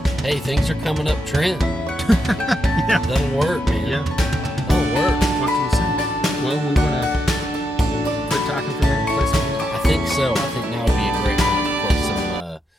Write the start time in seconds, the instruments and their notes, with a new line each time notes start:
Already playing: picked electric bass E2, five-string banjo B4 C#5, mandolin A5
0.05 steel-string acoustic guitar A2 A3 B3 C#4 E4, five-string banjo C#4, kick, snare
0.18 floor tom, mid tom
0.30 steel-string acoustic guitar A3 B3 C#4 E4, five-string banjo A4, mid tom
0.45 mid tom
0.56 picked electric bass A1, steel-string acoustic guitar A2 A3 B3 C#4 E4, five-string banjo C#4, kick, floor tom
0.69 steel-string acoustic guitar B3 C#4 E4
0.82 steel-string acoustic guitar A3 B3 C#4 E4, five-string banjo A4
0.96 floor tom
1.08 steel-string acoustic guitar A2 A3 B3 C#4 E4, five-string banjo C#4, kick, clap
1.34 steel-string acoustic guitar A3 B3 C#4 E4, five-string banjo B4, mandolin D5, floor tom, mid tom
1.46 steel-string acoustic guitar B3 C#4 E4
1.60 picked electric bass E2, five-string banjo C#4, mandolin E5, kick, floor tom
1.73 steel-string acoustic guitar B3 C#4 E4
1.85 steel-string acoustic guitar A3 B3 C#4 E4, five-string banjo C#5, mandolin F#5
1.98 steel-string acoustic guitar B3 C#4 E4, floor tom
2.11 steel-string acoustic guitar A2 A3 B3 C#4 E4, five-string banjo C#4, kick, clap
2.25 floor tom, mid tom
2.38 steel-string acoustic guitar A3 B3 C#4 E4, five-string banjo A4, mandolin G5
2.49 steel-string acoustic guitar B3 C#4 E4, mid tom
2.64 picked electric bass A1, steel-string acoustic guitar A2 A3 B3 C#4 E4, five-string banjo C#4, mandolin A5, kick, floor tom
2.75 steel-string acoustic guitar B3 C#4 E4
2.89 steel-string acoustic guitar A3 B3 C#4 E4, five-string banjo A4, clap
3.03 floor tom
3.14 steel-string acoustic guitar A2 A3 B3 C#4 E4, five-string banjo C#4, kick, snare, clap
3.40 steel-string acoustic guitar A3 B3 C#4 E4, five-string banjo B4, floor tom, mid tom
3.53 steel-string acoustic guitar B3 C#4 E4
3.67 picked electric bass E2, five-string banjo C#4, kick, floor tom
3.80 steel-string acoustic guitar B3 C#4 E4
3.93 steel-string acoustic guitar A3 B3 C#4 E4, five-string banjo C#5
4.06 steel-string acoustic guitar B3 C#4 E4, floor tom
4.11 mandolin A5
4.18 steel-string acoustic guitar A2 A3 B3 C#4 E4, five-string banjo C#4, mandolin G5, kick, snare, clap
4.32 floor tom, mid tom
4.44 steel-string acoustic guitar A3 B3 C#4 E4, five-string banjo A4, mid tom
4.58 steel-string acoustic guitar B3 C#4 E4, mid tom
4.69 felt piano D2 D3 F#3 A3 D4 A4 D5, picked electric bass D2, steel-string acoustic guitar D3 D4 F#4 A4, harmonium D3 D4 F#4 A4, five-string banjo D4, fiddle D5, mandolin F#5, kick, crash
4.95 felt piano F#3 A3 D4 A4 D5, five-string banjo F#4, mandolin A5, ride, tambourine
5.08 steel-string acoustic guitar D4 F#4 A4, kick
5.21 steel-string acoustic guitar D3 D4 F#4 A4, felt piano F#3 A3 D4 A4 D5, five-string banjo D4, fiddle A4, kick, snare, clap, ride, tambourine
5.32 steel-string acoustic guitar D4 F#4 A4, snare
5.46 felt piano F#3 A3 D4 A4 D5, five-string banjo A4, mandolin B5, ride, tambourine
5.58 steel-string acoustic guitar D4 F#4 A4
5.72 picked electric bass A1, felt piano F#3 A3 D4 A4 C#5, five-string banjo D4, mandolin A5, kick, ride
5.85 steel-string acoustic guitar D4 F#4 A4
5.98 steel-string acoustic guitar D3 D4 F#4 A4, felt piano F#3 A3 D4 A4 D5, five-string banjo D5, mandolin A5, snare, clap, ride, tambourine
6.23 steel-string acoustic guitar D3 D4 F#4 A4, felt piano F#3 A3 D4 A4 D5, five-string banjo D4, snare, clap, ride, tambourine
6.36 steel-string acoustic guitar D4 F#4 A4, tambourine
6.49 steel-string acoustic guitar D3 D4 F#4 A4, felt piano F#3 A3 D4 A4 D5, five-string banjo F#4, ride, tambourine
6.63 steel-string acoustic guitar D4 F#4 A4
6.76 felt piano D2 D3 F#3 A3 D4 A4 D5, picked electric bass D2, steel-string acoustic guitar D3 D4 F#4 A4, five-string banjo D4, mandolin F#5, kick, ride
7.01 felt piano F#3 A3 D4 A4 D5, five-string banjo F#4, mandolin F#5, ride, tambourine
7.14 steel-string acoustic guitar D4 F#4 A4, kick
7.27 steel-string acoustic guitar D3 D4 F#4 A4, felt piano F#3 A3 D4 A4 D5, five-string banjo D4, mandolin A5, kick, snare, clap, ride, tambourine
7.40 steel-string acoustic guitar D4 F#4 A4, snare
7.52 felt piano F#3 A3 D4 A4 D5, five-string banjo A4, ride
7.79 picked electric bass A1, felt piano F#3 A3 D4 A4 C#5, five-string banjo D4, kick, ride
7.91 steel-string acoustic guitar D4 F#4 A4
8.04 steel-string acoustic guitar D3 D4 F#4 A4, felt piano F#3 A3 D4 A4 D5, five-string banjo D5, ride, tambourine
8.30 steel-string acoustic guitar D3 D4 F#4 A4, felt piano F#3 A3 D4 A4, five-string banjo D4, mandolin B5, snare, clap, ride, tambourine
8.43 tambourine
8.55 steel-string acoustic guitar D3 D4 F#4 A4, felt piano F#3 A3 D4 A4 D5, five-string banjo F#4, ride, tambourine
8.68 steel-string acoustic guitar D4 F#4 A4, snare
8.81 felt piano A1 A2 A3 C#4 E4 C#5 E5, picked electric bass A1, steel-string acoustic guitar A2 E3 A3 C#4 A4, harmonium A3 C#4 E4, five-string banjo C#4, fiddle C#5, mandolin A5, kick, ride
9.07 felt piano A3 C#4 E4 C#5 E5, five-string banjo E4, mandolin C#6, ride, tambourine
9.20 steel-string acoustic guitar A3 C#4 A4, kick
9.32 steel-string acoustic guitar A2 E3 A3 C#4 A4, felt piano A3 C#4 E4 C#5 E5, five-string banjo C#4, kick, snare, clap, ride, tambourine
9.45 steel-string acoustic guitar A3 C#4 A4
9.59 felt piano A3 C#4 E4 C#5 G5, five-string banjo A4, mandolin D6, ride, tambourine
9.71 steel-string acoustic guitar A3 C#4 A4
9.84 picked electric bass E2, felt piano A3 C#4 E4 C#5 E5, five-string banjo C#4, fiddle C#5, mandolin C#6, kick, ride
9.97 steel-string acoustic guitar A3 C#4 A4
10.10 steel-string acoustic guitar E3 A3 C#4 A4, felt piano A3 C#4 E4 C#5 E5, five-string banjo C#5, mandolin C#6, snare, clap, ride, tambourine
10.35 steel-string acoustic guitar A2 E3 A3 C#4 A4, felt piano A3 C#4 E4 C#5 E5, five-string banjo C#4, snare, clap, ride, tambourine
10.49 tambourine
10.61 steel-string acoustic guitar E3 A3 C#4 A4, felt piano A3 C#4 E4 C#5 E5, five-string banjo E4, ride
10.73 steel-string acoustic guitar A3 C#4 A4
10.86 picked electric bass B1, felt piano B1 B2 G3 B3 D4 A4 D5, steel-string acoustic guitar B2 G3 A3 D4 G4, harmonium B3 G4, five-string banjo B3, fiddle D5, mandolin A5, kick, ride, tambourine
11.00 tambourine
11.12 felt piano G3 B3 D4 A4 D5, five-string banjo G4, ride, tambourine
11.17 mandolin A5
11.25 steel-string acoustic guitar A3 D4 G4, kick
11.38 steel-string acoustic guitar B2 G3 A3 D4 G4, felt piano G3 B3 D4 D5, five-string banjo B3, mandolin B5, kick, snare, clap, ride, tambourine
11.51 steel-string acoustic guitar A3 D4 G4, tambourine
11.64 felt piano G3 B3 D4 A4 D5, five-string banjo A4, ride, tambourine
11.76 steel-string acoustic guitar A3 D4 G4, tambourine
11.89 picked electric bass D2, felt piano G3 B3 D4 A4 D5, five-string banjo B3, kick, ride
12.02 steel-string acoustic guitar A3 D4 G4
12.15 steel-string acoustic guitar G3 A3 D4 G4, felt piano G3 B3 D4 A4 D5, five-string banjo B4, snare, ride, tambourine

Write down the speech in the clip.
Hey, things are coming up, Trent. Yeah. That'll work, man. Yeah. That'll work. What can you say? Well, we want to quit talking for a minute, play some music. I think so. I think now would be a great time to play some uh,